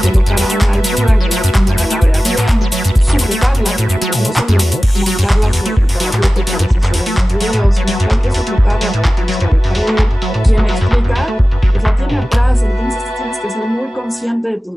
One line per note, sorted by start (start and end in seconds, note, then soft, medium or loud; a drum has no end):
0.00 0.09 F#2 loud
0.00 4.79 A3 medium
0.00 4.79 F#4 medium
0.00 4.82 F#4 medium
0.00 4.79 B4 medium
0.00 4.83 B4 medium
0.00 4.83 E5 medium
0.00 4.83 A5 medium
0.00 closed hi-hat medium
0.00 cabasa soft
0.14 0.21 F#1 loud
0.14 kick loud
0.14 cabasa soft
0.26 0.36 F#2 loud
0.26 closed hi-hat medium
0.37 0.44 E2 medium
0.37 open hi-hat loud
0.37 cabasa medium
0.50 0.59 A3 medium
0.50 closed hi-hat medium
0.50 cabasa soft
0.61 0.68 F#2 medium
0.61 kick loud
0.61 clap loud
0.61 cabasa soft
0.73 0.80 F#2 medium
0.73 closed hi-hat soft
0.84 0.95 F#3 loud
0.84 open hi-hat loud
0.84 cabasa medium
0.97 1.06 A2 medium
0.97 closed hi-hat medium
0.97 cabasa soft
1.08 1.15 F#2 medium
1.08 kick loud
1.08 cabasa soft
1.20 1.26 F#3 loud
1.31 1.42 F#3 loud
1.31 open hi-hat loud
1.31 cabasa medium
1.44 1.50 F#2 loud
1.44 closed hi-hat medium
1.44 cabasa soft
1.55 1.62 F#1 loud
1.55 kick loud
1.55 clap loud
1.55 cabasa soft
1.67 1.76 F#2 loud
1.67 closed hi-hat medium
1.78 1.85 E2 medium
1.78 open hi-hat loud
1.78 cabasa medium
1.90 2.00 A3 medium
1.90 closed hi-hat medium
1.90 cabasa soft
2.02 2.08 F#2 medium
2.02 kick loud
2.02 cabasa soft
2.14 2.20 F#2 medium
2.14 open hi-hat medium
2.25 2.35 F#3 loud
2.25 open hi-hat loud
2.25 cabasa medium
2.37 2.47 A2 medium
2.37 clap soft
2.37 closed hi-hat medium
2.37 cabasa soft
2.48 2.55 F#2 medium
2.48 kick loud
2.48 clap loud
2.48 cabasa soft
2.61 2.67 F#3 loud
2.72 2.82 F#3 loud
2.72 open hi-hat loud
2.72 cabasa medium
2.84 2.91 F#2 loud
2.84 closed hi-hat medium
2.84 cabasa soft
2.95 3.02 F#1 loud
2.95 kick loud
2.95 cabasa soft
3.08 3.17 F#2 loud
3.08 kick medium
3.08 clap soft
3.19 3.26 E2 medium
3.19 open hi-hat loud
3.19 cabasa medium
3.31 3.40 A3 medium
3.31 open hi-hat medium
3.31 cabasa soft
3.42 3.49 F#2 medium
3.42 kick loud
3.42 clap loud
3.42 cabasa soft
3.54 3.61 F#2 medium
3.54 closed hi-hat medium
3.66 3.76 F#3 loud
3.66 open hi-hat loud
3.66 cabasa medium
3.78 3.87 A2 medium
3.78 closed hi-hat medium
3.78 cabasa soft
3.89 3.96 F#2 medium
3.89 cabasa soft
4.01 4.14 F#3 loud
4.01 closed hi-hat medium
4.12 4.26 A2 medium
4.12 open hi-hat loud
4.12 cabasa medium
4.25 4.31 E3 medium
4.25 closed hi-hat medium
4.25 cabasa soft
4.36 4.40 B2 medium
4.36 clap loud
4.36 cabasa soft
4.48 4.61 F#2 loud
4.48 closed hi-hat soft
4.59 4.73 E2 medium
4.59 open hi-hat loud
4.59 cabasa medium
4.72 4.81 F#3 loud
4.72 closed hi-hat medium
4.72 cabasa soft
4.83 4.90 F#2 medium
4.83 12.32 F#4 medium
4.83 kick loud
4.83 crash loud
4.95 5.01 F#3 loud
4.95 closed hi-hat soft
5.06 5.16 F#3 loud
5.06 open hi-hat loud
5.19 5.25 F#2 loud
5.19 closed hi-hat medium
5.30 5.37 F#1 loud
5.30 kick loud
5.30 clap loud
5.39 5.51 F#2 loud
5.39 12.33 B4 medium
5.39 12.33 A5 medium
5.39 closed hi-hat medium
5.53 5.60 E2 medium
5.53 open hi-hat loud
5.66 5.75 A3 medium
5.66 closed hi-hat medium
5.77 5.83 F#2 medium
5.77 12.33 E5 medium
5.77 kick loud
5.89 5.95 F#2 medium
5.89 open hi-hat medium
6.00 6.10 F#3 loud
6.00 open hi-hat loud
6.12 6.22 A2 medium
6.12 clap soft
6.12 closed hi-hat medium
6.24 6.30 F#2 medium
6.24 kick loud
6.24 clap loud
6.36 6.42 F#3 loud
6.36 closed hi-hat soft
6.47 6.57 F#3 loud
6.47 open hi-hat loud
6.59 6.65 F#2 loud
6.59 closed hi-hat medium
6.70 6.77 F#1 loud
6.70 kick loud
6.83 6.92 F#2 loud
6.83 clap soft
6.83 closed hi-hat soft
6.94 7.01 E2 medium
6.94 open hi-hat loud
7.06 7.15 A3 medium
7.06 open hi-hat medium
7.17 7.24 F#2 medium
7.17 kick loud
7.17 clap loud
7.30 7.36 F#2 medium
7.30 closed hi-hat medium
7.40 7.51 F#3 loud
7.40 open hi-hat loud
7.53 7.62 A2 medium
7.53 closed hi-hat medium
7.64 7.71 F#2 medium
7.64 kick loud
7.76 7.83 F#3 loud
7.76 closed hi-hat medium
7.88 7.98 F#3 loud
7.88 open hi-hat loud
8.00 8.06 F#2 loud
8.00 closed hi-hat medium
8.11 8.18 F#1 loud
8.11 kick loud
8.11 clap loud
8.23 8.33 F#2 loud
8.23 closed hi-hat soft
8.34 8.41 E2 medium
8.34 open hi-hat loud
8.47 8.56 A3 medium
8.47 closed hi-hat medium
8.58 8.65 F#2 medium
8.58 kick loud
8.70 8.76 F#2 medium
8.70 closed hi-hat soft
8.81 8.92 F#3 loud
8.81 open hi-hat loud
8.94 9.03 A2 medium
8.94 closed hi-hat medium
9.05 9.12 F#2 medium
9.05 kick loud
9.05 clap loud
9.17 9.23 F#3 loud
9.17 closed hi-hat medium
9.28 9.38 F#3 loud
9.28 open hi-hat loud
9.40 9.47 F#2 loud
9.40 closed hi-hat medium
9.52 9.59 F#1 loud
9.52 kick loud
9.64 9.73 F#2 loud
9.64 open hi-hat medium
9.75 9.82 E2 medium
9.75 open hi-hat loud
9.87 9.97 A3 medium
9.87 clap soft
9.87 closed hi-hat medium
9.98 10.05 F#2 medium
9.98 kick loud
9.98 clap loud
10.11 10.17 F#2 medium
10.11 closed hi-hat soft
10.22 10.32 F#3 loud
10.22 open hi-hat loud
10.34 10.43 A2 medium
10.34 closed hi-hat medium
10.45 10.52 F#2 medium
10.45 kick loud
10.58 10.64 F#3 loud
10.58 kick medium
10.58 clap soft
10.58 closed hi-hat soft
10.69 10.79 F#3 loud
10.69 open hi-hat loud
10.81 10.87 F#2 loud
10.81 open hi-hat medium
10.92 10.99 F#1 loud
10.92 kick loud
10.92 clap loud
11.04 11.14 F#2 loud
11.04 closed hi-hat medium
11.15 11.22 E2 medium
11.15 open hi-hat loud
11.28 11.37 A3 medium
11.28 closed hi-hat medium
11.39 11.46 F#2 medium
11.39 kick loud
11.51 11.58 F#2 medium
11.51 closed hi-hat medium
11.62 11.69 F#3 loud
11.62 kick medium
11.62 open hi-hat loud
11.75 11.79 F#2 medium
11.75 closed hi-hat medium
11.86 11.93 F#2 medium
11.86 kick loud
11.86 clap loud
11.98 12.11 F#3 medium
11.98 closed hi-hat soft
12.09 12.23 F#2 loud
12.09 open hi-hat loud
12.22 12.25 E3 medium
12.22 closed hi-hat medium
12.33 12.55 F#2 medium
12.33 14.16 F#4 medium
12.33 kick loud
12.33 clap medium
12.40 14.16 B4 medium
12.48 14.16 E5 medium
12.54 14.16 A5 medium